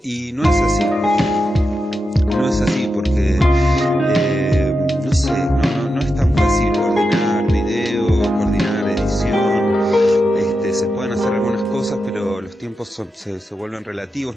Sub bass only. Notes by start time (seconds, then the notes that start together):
0.45 G#1
2.52 G1
3.05 C2
3.41 C#2
5.49 C2
6.01 G1
6.38 G#1
8.45 G1
8.97 G1